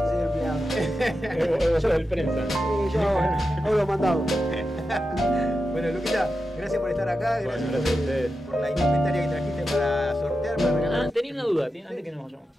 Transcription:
Already playing: A1 F3 C4 D4 A#4 D5 F5
0.39 C4 D4
0.70 C5, snare, hi-hat pedal
0.74 A4
1.59 A1, brush sweep, snare
2.17 G3 A3 C4
2.23 D#4
2.27 C5 D#5
2.49 C#2, snare, hi-hat pedal
2.55 A5 C6
3.15 F#5 A5
3.38 D2, brush sweep, snare
3.98 F#3 A3 C4 D#4
4.28 C5, snare, hi-hat pedal
4.33 A4
4.92 D#5 G5
5.12 F3 G3
5.17 G1 A#3 F5, brush sweep, snare
5.21 C4 D5
6.06 D#5, snare, hi-hat pedal
6.11 C5
6.69 A#4 D5
6.95 A#1, brush sweep
7.55 D3 A#3 C4
7.85 D#2, snare, hi-hat pedal
8.53 C5 D#5
8.75 D2 F3 C4, brush sweep, snare
8.80 D4 D5 F5
9.66 snare, hi-hat pedal
9.71 G#4 D5
10.30 A4 C5
10.56 G1 B2 D#3 F3 D5, brush sweep, snare
10.61 D3 B4

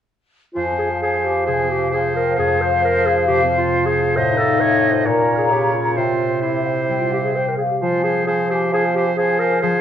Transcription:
0.54 F2 F3 F4 C5 G#5
0.71 C4
0.79 G#4
0.87 F5
1.01 G#4 C5 G#5
1.18 F5
1.25 G4
1.32 G#4
1.46 C3 G#4 C5 G#5
1.63 C4
1.71 G4
1.77 F5
1.91 G#4 C5 G#5
2.07 F5
2.16 A#4 G5
2.22 G#4
2.35 F2 G#4 C5 F5
2.53 C4
2.61 C5
2.68 F5
2.83 A#4 C5
2.98 F5
3.06 G#4
3.13 F4
3.28 C3 G4
3.43 C4
3.57 F4 F5
3.73 C5
3.86 G#4 F5
4.02 F4
4.16 A2 C5 D#5 F5
4.32 D#4
4.38 A4
4.47 F5
4.61 C#5 D#5
4.76 F5
4.91 F4 C5
5.05 A#2 A#4 C#5 A#5
5.21 C#4
5.36 G#4 F5
5.51 C#3 G4 C#5
5.67 F5
5.73 F4
5.82 A#4
5.97 C3 F4 C5 G5
6.12 C4
6.28 C5
6.42 E4 G4 C5 E5
6.58 C5
6.67 G5
6.74 G4
6.89 G3 G5
7.00 C4 F4
7.13 G4 F5
7.20 C5
7.24 G#4
7.36 G4 C5 G5
7.49 A#4 C5
7.58 G#4 F5
7.66 G4
7.70 G4
7.81 F3 F4 C5 G#5
7.97 C4
8.04 G#4 C5 G#5
8.13 C5
8.27 F3 G#4 C5 G#5
8.42 C5
8.50 G4 C5 G#5
8.58 G#4
8.72 F3 F4 G#4 C5 G#5
8.88 C4
8.94 G4 C5 G#5
9.03 C5
9.16 F3 G#4 C5 G#5
9.33 C5
9.39 A#4 C5 G#5
9.48 G#4
9.62 F3 G#4 C5 F5

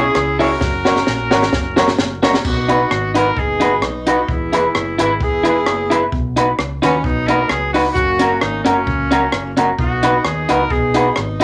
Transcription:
Already playing: C#4 E4 G#4
0.15 C#2, cross-stick
0.39 C#4 E4 F#4 G#4 A#4 C#5, open hi-hat
0.61 F#1, kick, snare
0.85 C#4 F#4 A#4 C#5, snare
0.96 snare
1.07 A#1 A#4 C#5, snare
1.31 G#1 C#4 F#4 A#4 C#5, snare
1.42 snare
1.53 F#1, kick, snare
1.76 C#4 F#4 A#4 C#5, snare
1.88 snare
1.98 F#1, snare
2.22 C#4 F#4 A#4 C#5, snare
2.34 snare
2.45 B1 B3 D#4 F#4, kick, crash
2.68 D#4 F#4 B4, closed hi-hat
2.91 G#1, cross-stick
3.14 D#4 F#4 A#4 B4, closed hi-hat
3.37 F#1 B3 D#4 G#4, kick
3.60 D#4 F#4 B4, closed hi-hat
3.82 B1, cross-stick
4.07 D#4 F#4 B4, closed hi-hat
4.28 E1 G#3 B3 E4, kick
4.53 E4 G#4 B4, closed hi-hat
4.75 F#1, cross-stick
4.98 G#1 E4 G#4 B4, closed hi-hat
5.21 E1 B3 E4 G#4, kick
5.43 E4 G#4 B4, closed hi-hat
5.66 F#1, cross-stick
5.90 E4 G#4 B4, closed hi-hat
6.12 B1, kick
6.36 D#4 F#4 B4, closed hi-hat
6.59 C#2, cross-stick
6.82 D#2 C#4 D#4 F#4 B4, closed hi-hat
7.03 B1 F#3 B3 D#4, kick
7.28 D#4 F#4 A#4 B4, closed hi-hat
7.49 C#2 G#4, cross-stick
7.73 D#4 F#4 B4, open hi-hat
7.93 F#1 A#3 C#4 F#4, kick, hi-hat pedal
8.19 C#4 F#4 A#4, closed hi-hat
8.40 G#1 D#4, cross-stick
8.65 F#1 F#3 A#3 C#4 F#4 A#4, closed hi-hat
8.87 C#2, kick
9.11 C#4 F#4 A#4, closed hi-hat
9.32 F#1, cross-stick
9.57 C#4 F#4 A#4, closed hi-hat
9.79 B1 B3 D#4 F#4, kick
10.03 D#4 F#4 B4, closed hi-hat
10.25 D#2 G#4, cross-stick
10.49 C#2 D#4 F#4 A#4 B4, closed hi-hat
10.70 B1 B3 D#4 G#4, kick
10.94 D#4 F#4 B4, closed hi-hat
11.16 G#1, cross-stick
11.40 D#4, closed hi-hat

